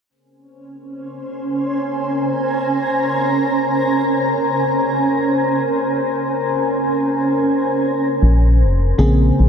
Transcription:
0.09 ambient pad C#4 A#4 C5 G#5
0.46 ambient pad C5
1.07 ambient pad G#5
1.52 ambient pad A#5
8.22 fm bass A#1, ambient pad G#4 C5 A#5
8.63 fm bass F1
8.98 fm bass A#1, fm electric piano C#3 A#3 C4 G#4
9.39 fm bass A#1

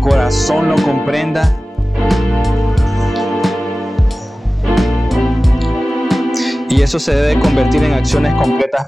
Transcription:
0.09 fingered electric bass G1, string section G2 A#3 D4 F4 A4, kick, closed hi-hat
0.77 snare, clap, closed hi-hat
1.43 kick, closed hi-hat
1.78 fingered electric bass G1
1.97 string section G2 A#3 D4 F4 A4
2.11 fingered electric bass A#1, snare, clap, closed hi-hat
2.44 fingered electric bass G#1, closed hi-hat
2.77 fingered electric bass G1, string section G2 A#3 D4 F4 A4, kick, closed hi-hat
3.44 snare, clap, closed hi-hat
3.99 kick
4.11 closed hi-hat
4.45 fingered electric bass G1
4.64 string section G2 A#3 D4 F4 A4
4.77 fingered electric bass A#1, snare, clap, closed hi-hat
5.11 fingered electric bass A1, string section B3 C4 E4 G4, closed hi-hat
5.44 string section B3 C4 E4 G4, kick, closed hi-hat
6.10 snare, clap, closed hi-hat
6.77 kick, closed hi-hat
7.11 fingered electric bass A1
7.30 string section B3 C4 E4 G4
7.44 fingered electric bass A1, snare, clap, closed hi-hat
7.78 fingered electric bass A#1, closed hi-hat
8.11 fingered electric bass A1, string section B3 C4 E4 G4, closed hi-hat
8.44 closed hi-hat

